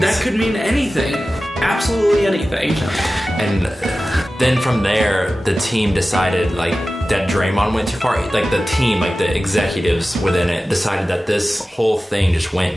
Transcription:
Already playing: E4 A4
0.00 C#4
0.12 E1 E2, kick, closed hi-hat
0.26 muted upright bass stroke, closed hi-hat
0.41 E1 D3 G#3 B3 E4, snare, closed hi-hat
0.55 B3 E4, closed hi-hat
0.70 B1 B2, kick, closed hi-hat
0.85 closed hi-hat
0.98 B1 D3 G#3 B3 E4, snare, closed hi-hat
1.13 B3 E4 E5, closed hi-hat
1.27 E1 E2, kick, closed hi-hat
1.41 C#5, muted upright bass stroke, closed hi-hat
1.55 E1 D3 G#3 B3 E4 B4, snare, closed hi-hat
1.70 B3 E4 G4, muted upright bass stroke, closed hi-hat
1.84 A1 B2 E4, kick, closed hi-hat
1.99 muted upright bass stroke, closed hi-hat
2.13 G#1 D3 G#3 B3 E4, snare, closed hi-hat
2.27 B3 E4, muted upright bass stroke, closed hi-hat
2.42 A1 A2, kick, closed hi-hat
2.56 muted upright bass stroke, closed hi-hat
2.70 A1 E3 A3 C#4 E4, snare, closed hi-hat
2.84 C#4 E4, muted upright bass stroke, closed hi-hat
2.98 E2 A5, kick, closed hi-hat
3.14 muted upright bass stroke, kick, closed hi-hat
3.27 E2 E3 A3 C#4 E4 F#5, snare
3.37 E5, snare
3.42 C#4 E4, muted upright bass stroke
3.47 snare
3.56 A1 A2, kick, closed hi-hat
3.71 muted upright bass stroke, closed hi-hat
3.84 A1 E3 A3 C#4 E4 F#5, snare, closed hi-hat
3.99 C#4 E4 E5, muted upright bass stroke, closed hi-hat
4.14 D2 B2 C#5, kick, closed hi-hat
4.28 B4, muted upright bass stroke, closed hi-hat
4.42 E2 C#3 C#5, snare, closed hi-hat
4.57 D5, muted upright bass stroke, closed hi-hat
4.71 D2 D3, kick, closed hi-hat
4.86 muted upright bass stroke, snare, closed hi-hat
5.00 D2 D3 A3 D4 F#4, snare, closed hi-hat
5.14 D4 F#4, muted upright bass stroke, closed hi-hat
5.28 G#2 A2, kick, snare, closed hi-hat
5.42 muted upright bass stroke, closed hi-hat
5.57 F#2 A2, snare, closed hi-hat
5.72 muted upright bass stroke, closed hi-hat
5.86 E1 E2, kick, snare, closed hi-hat
6.01 muted upright bass stroke, snare, closed hi-hat
6.14 E1 D3 G#3 B3 E4 F#5, snare, closed hi-hat
6.29 E5, muted upright bass stroke, closed hi-hat
6.43 A1 B2 C#5, kick, closed hi-hat
6.58 B4, closed hi-hat
6.71 B1 D3 G#3 B3 E4 C#5, snare, closed hi-hat
6.87 B3 E4 E5, closed hi-hat
7.01 E1 E2, kick, closed hi-hat
7.15 muted upright bass stroke, closed hi-hat
7.29 E1 D3 G#3 B3 E4, snare, closed hi-hat
7.44 B3 E4, closed hi-hat
7.58 B1 F#2, kick, closed hi-hat
7.72 kick, closed hi-hat
7.86 B1 G#2, snare, closed hi-hat
8.01 E5, muted upright bass stroke, closed hi-hat
8.15 A1 A2, kick, closed hi-hat
8.30 C#5, muted upright bass stroke, closed hi-hat
8.43 A1 E3 A3 C#4 E4 B4, snare, closed hi-hat
8.57 C#4 E4 A4, muted upright bass stroke, closed hi-hat
8.72 D2 E2 A4, kick, closed hi-hat
8.87 closed hi-hat
9.01 E2 E3 A3 C#4 E4, snare, closed hi-hat
9.15 muted upright bass stroke, closed hi-hat
9.29 E1 E2, kick, closed hi-hat
9.43 muted upright bass stroke, snare, closed hi-hat
9.58 E1 D3 G#3 B3 E4, snare, closed hi-hat
9.72 B3 E4, muted upright bass stroke, closed hi-hat
9.87 B1 B2, kick, snare, closed hi-hat
10.01 muted upright bass stroke, closed hi-hat
10.15 B1 D3 G#3 B3 E4, snare, closed hi-hat
10.28 B3 E4 E5, closed hi-hat
10.44 E1 E2, kick, closed hi-hat

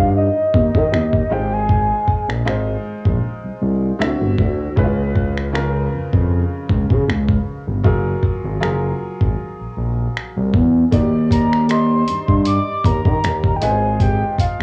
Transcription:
Already playing: G2 D#3 D#4 G4 D5 D#5 F5
0.17 D#5
0.54 D#2, kick
0.75 D#3, kick
0.92 D#2, finger snap
1.13 kick
1.30 G#1 G#3 D#4 F4 C5 G5
1.53 G#5
1.69 kick
2.08 kick
2.28 A#1, finger snap
2.45 G#1 G#3 D#4 F4 C5, finger snap
3.06 A#1, kick
3.44 C2
3.62 C2
3.99 D2 D3 C4 E4 E5, finger snap
4.07 F#4
4.21 G1
4.38 D2, kick
4.76 C#2 C#3 C#4 E4 B4, kick
4.84 F4
5.15 kick
5.37 finger snap
5.53 C#3 C#4 F4 A#4, finger snap
5.93 F2
6.13 F2, kick
6.69 C#2, kick
6.90 C#3, kick
7.08 C#2, finger snap
7.28 kick
7.67 G1
7.84 F#1 F#3 F4 G#4 A#4, kick
8.23 kick
8.44 G#1
8.60 F#1 F#3 F4 G#4 A#4, finger snap
9.21 G#1, kick
9.60 A#1
9.77 A#1
10.17 finger snap
10.37 C2
10.54 E2, kick
10.91 D#2 D#3 D#4 F#4 D5, kick, closed hi-hat
10.99 G4
11.31 A#5, kick, closed hi-hat
11.53 finger snap
11.68 D#3 D#4 G4 D#5 C6, finger snap, closed hi-hat
12.08 G2, closed hi-hat
12.29 G2, kick
12.46 D6, closed hi-hat
12.85 D#2 A#5, kick, closed hi-hat
13.05 D#3, kick
13.24 D#2, finger snap, closed hi-hat
13.44 kick
13.56 G5
13.61 G#1 G#3 D#4 F4 B4 G#5, closed hi-hat
13.70 C5
14.00 G5, kick, closed hi-hat
14.38 F5, kick, closed hi-hat

